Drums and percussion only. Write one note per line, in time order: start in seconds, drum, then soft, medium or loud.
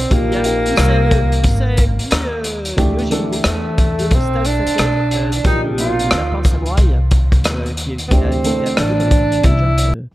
0.11 kick loud
0.11 closed hi-hat medium
0.32 closed hi-hat soft
0.44 closed hi-hat medium
0.66 closed hi-hat soft
0.77 cross-stick loud
0.77 closed hi-hat medium
1.11 kick medium
1.11 closed hi-hat medium
1.32 closed hi-hat soft
1.44 kick medium
1.44 closed hi-hat medium
1.77 kick medium
1.77 closed hi-hat medium
1.99 closed hi-hat soft
2.11 cross-stick loud
2.11 closed hi-hat loud
2.44 closed hi-hat medium
2.65 closed hi-hat soft
2.78 kick loud
2.78 closed hi-hat medium
2.99 closed hi-hat soft
3.11 closed hi-hat medium
3.32 closed hi-hat soft
3.44 cross-stick loud
3.44 closed hi-hat medium
3.78 kick medium
3.78 closed hi-hat medium
3.99 closed hi-hat soft
4.11 kick medium
4.11 closed hi-hat medium
4.45 closed hi-hat medium
4.67 closed hi-hat medium
4.78 cross-stick loud
4.78 closed hi-hat loud
5.11 closed hi-hat medium
5.32 closed hi-hat soft
5.44 kick loud
5.44 closed hi-hat medium
5.78 closed hi-hat medium
5.99 closed hi-hat soft
6.11 cross-stick loud
6.11 closed hi-hat medium
6.45 kick medium
6.45 closed hi-hat medium
6.66 closed hi-hat soft
6.77 kick medium
6.77 closed hi-hat medium
7.11 kick medium
7.11 closed hi-hat medium
7.32 kick medium
7.32 closed hi-hat soft
7.44 cross-stick loud
7.44 closed hi-hat medium
7.66 closed hi-hat soft
7.77 closed hi-hat medium
7.98 closed hi-hat soft
8.11 kick loud
8.11 closed hi-hat medium
8.32 closed hi-hat soft
8.44 closed hi-hat medium
8.66 closed hi-hat soft
8.77 cross-stick loud
8.77 closed hi-hat medium
9.00 closed hi-hat soft
9.11 kick medium
9.11 closed hi-hat medium
9.32 closed hi-hat soft
9.43 kick medium
9.43 closed hi-hat medium
9.78 closed hi-hat medium